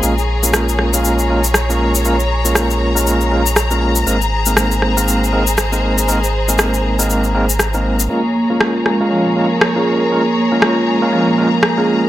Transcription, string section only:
Already playing: G#4
0.04 C#5 A#5
4.07 G#4 C5
8.10 G#4 C#5 A#5

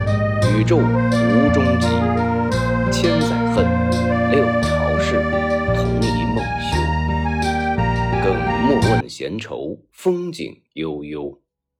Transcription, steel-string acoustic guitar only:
Already playing: D#3 G3 A#3 G4
0.06 G#2
0.42 A#2
0.76 A#3
1.12 F4
1.47 D4
1.82 F4
2.17 D4
2.51 A#2
2.86 G3
3.04 A#3
3.21 F4
3.56 D4
3.92 F4
4.27 D4
4.62 D#2
4.97 G3
5.33 G4
5.67 A#3
6.38 A#3
6.71 D#2
7.08 G3
7.42 G4
7.78 A#3
8.12 G4
8.46 A#3
8.82 A#2

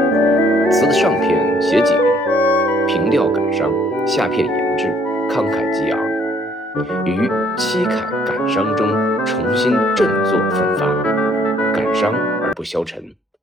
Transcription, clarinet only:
Already playing: B3
0.11 A3
1.18 C#4
1.73 D4
2.28 E4
3.92 D4
4.47 C#4
6.76 D3
6.88 F#3
7.15 G3
7.29 A3
7.57 B3
7.84 A3
8.11 B3
8.38 C#4
8.64 D4
8.91 A3
9.18 C4
9.45 B3
9.70 A3
9.97 G3
10.51 F#3
10.77 D3
11.05 C#4
11.32 C#4
11.58 C#4
11.85 C#4
12.12 D4
12.40 D4

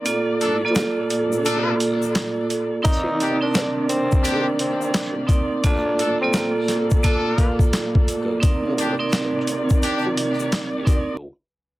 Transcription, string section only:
Already playing: A#3 D5
0.07 A#2 A4
2.85 C3 D#3 A#3 D5
5.64 A#2 A4
8.44 C3 D#3 D5

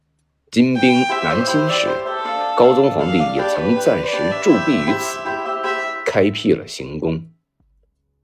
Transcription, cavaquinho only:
1.09 E4 G4 C5 E5
1.47 E4 G4 C5 E5
1.68 G4 C5 E5
1.85 E4 G4 C5 E5
2.06 G4 C5 E5
2.25 D4 A4 D5 F5
2.62 D4 A4 D5 F5
3.00 D4 A4 D5 F5
3.19 A4 D5 F5
3.38 D4 G4 B4 D5
3.76 D4 G4 B4 D5
4.13 D4 G4 B4 D5
4.31 G4 B4 D5
4.49 E4 G4 C5 E5
4.87 E4 G4 C5 E5
5.25 E4 G4 C5 E5
5.45 G4 C5 E5
5.63 E4 G4 C5 E5

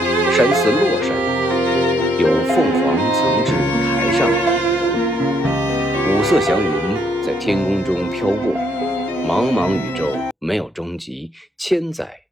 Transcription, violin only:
Already playing: C5
0.52 C5
1.01 A#4
2.48 G#4
2.97 C5
3.49 C#5
4.46 C5
4.96 A#4
5.45 D#5
5.94 C#5
6.45 B4
6.96 A#4
7.48 C5
8.54 F5
9.07 D#5
9.62 E5
10.14 G5

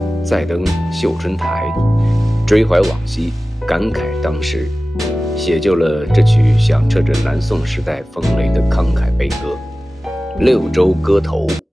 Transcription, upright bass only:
Already playing: E2
0.65 E2
1.74 A1
3.91 D2
6.07 A1
7.85 muted upright bass stroke
8.21 A#1
9.29 C#2
10.37 D#2

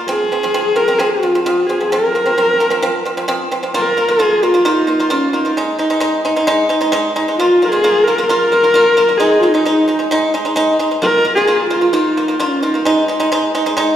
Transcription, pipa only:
0.08 F3 C4
0.32 F3 C4
0.43 F3 C4
0.54 F3 C4
0.76 F3 C4
0.88 F3 C4
0.99 F3 C4
1.23 F3 C4
1.35 F3 C4
1.46 F3 C4
1.69 F3 C4
1.80 F3 C4
1.92 F3 C4
2.15 F3 C4
2.26 F3 C4
2.38 F3 C4
2.60 F3 C4
2.70 F3 C4
2.82 F3 C4
3.05 F3 C4
3.17 F3 C4
3.28 F3 C4
3.51 F3 C4
3.63 F3 C4
3.74 A#3 F4
3.97 A#3 F4
4.08 A#3 F4
4.19 A#3 F4
4.43 A#3 F4
4.54 A#3 F4
4.65 A#3 F4
4.87 A#3 F4
5.00 A#3 F4
5.10 A#3 F4
5.33 A#3 F4
5.45 A#3 F4
5.57 G#3 D#4
5.79 G#3 D#4
5.90 G#3 D#4
6.00 G#3 D#4
6.25 G#3 D#4
6.36 G#3 D#4
6.47 G#3 D#4
6.69 G#3 D#4
6.81 G#3 D#4
6.92 G#3 D#4
7.16 G#3 D#4
7.28 G#3 D#4
7.39 A#3 F4
7.62 A#3 F4
7.72 A#3 F4
7.84 A#3 F4
8.07 A#3 F4
8.18 A#3 F4
8.29 A#3 F4
8.52 A#3 F4
8.64 A#3 F4
8.74 A#3 F4
8.97 A#3 F4
9.09 A#3 F4
9.20 G#3 D#4
9.43 G#3 D#4
9.54 G#3 D#4
9.65 G#3 D#4
9.88 G#3 D#4
9.99 G#3 D#4
10.11 G#3 D#4
10.34 G#3 D#4
10.45 G#3 D#4
10.56 G#3 D#4
10.79 G#3 D#4
10.91 G#3 D#4
11.02 A#3 F4
11.25 A#3 F4
11.37 A#3 F4
11.47 A#3 F4
11.70 A#3 F4
11.81 A#3 F4
11.93 A#3 F4
12.17 A#3 F4
12.28 A#3 F4
12.40 A#3 F4
12.63 A#3 F4
12.74 A#3 F4
12.85 G#3 D#4
13.08 G#3 D#4
13.20 G#3 D#4
13.32 G#3 D#4
13.55 G#3 D#4
13.66 G#3 D#4
13.77 G#3 D#4

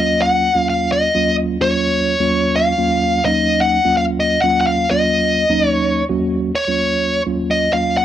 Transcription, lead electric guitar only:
Already playing: D#5
0.22 F#5
0.57 F5
0.69 F5
0.92 D#5
1.62 C#5
2.56 F5
3.25 D#5
3.61 F#5
3.97 F5
4.20 D#5
4.42 F#5
4.61 F#5
4.67 F5
4.91 D#5
5.69 C#5
6.55 C#5
7.51 D#5
7.73 F5
7.97 F#5

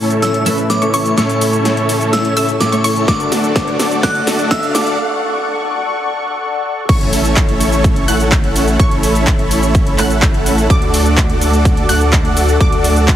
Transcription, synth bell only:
0.22 E6
0.70 D6
0.94 C#6
1.17 C#6
2.13 E6
2.60 D6
2.84 C#6
3.08 D6
4.03 F#6
4.51 E6
4.75 D6

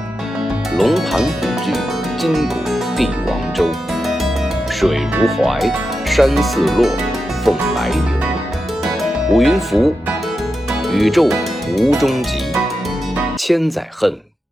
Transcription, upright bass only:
Already playing: A1
0.50 G#1
0.80 A1
1.12 B1
1.74 F#1
2.35 B1
2.97 F#1
3.58 E2
3.89 D#2
4.20 C#2
4.51 B1
4.82 A1
5.44 E1
6.06 B1
6.67 F#1
7.29 B1
7.60 B1
7.92 C#2
8.22 D#2
8.53 E2
9.15 B1
9.76 E2
10.38 B1
11.00 E2
11.62 B1
12.25 B1
12.85 F#1

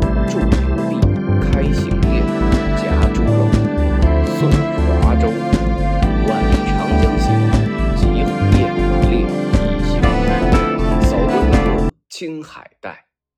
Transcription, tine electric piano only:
0.01 C3 E3 G3 A3 E4
0.14 C3 E3 G3 A3 E4
0.77 C3 E3 G3 A3 E4
1.02 D3 F3 G3 C4 F4
1.26 D3 F3 G3 C4 F4
1.53 F4 A4
1.78 E4 G4
2.02 D3 G3 A3 B3 E4
2.40 D3 G3 A3 B3 E4
2.90 D3 G3 A3 B3 E4
4.02 D3 F3 A3 C4 E4
4.77 D3 F3 A3 C4 D4
4.90 D3 F3 A3 C4 F4
6.02 D3 G3 A3 B3 E4
6.40 D3 G3 A3 B3 G4
6.90 D3 G3 A3 B3 E4
8.01 D3 F3 G3 C4 F4
8.75 D3 F3 G3 C4 F4
8.90 D3 F3 G3 C4 G4
10.02 D3 F3 A3 C4 E4
10.40 D3 F3 A3 C4 E4
10.90 D3 F3 A3 C4 E4
11.27 D3 F3 A3 C4 E4
11.66 D3 F3 A3 C4 E4

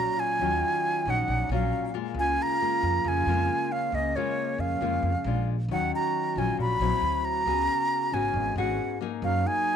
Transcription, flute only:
Already playing: A#5
0.20 G#5
1.10 F#5
1.54 F5
2.19 G#5
2.42 A#5
3.08 G#5
3.72 F5
3.95 D#5
4.16 C#5
4.60 F5
5.72 F#5
5.95 A#5
6.38 G#5
6.61 B5
7.25 A#5
8.14 G#5
8.58 F#5
9.24 F5
9.47 G#5

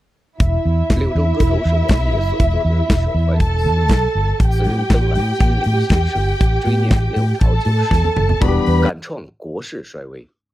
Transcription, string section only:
0.40 E4 E5
3.40 A4 A5
4.41 G4 G5
7.41 A4 A5
8.42 B4 B5

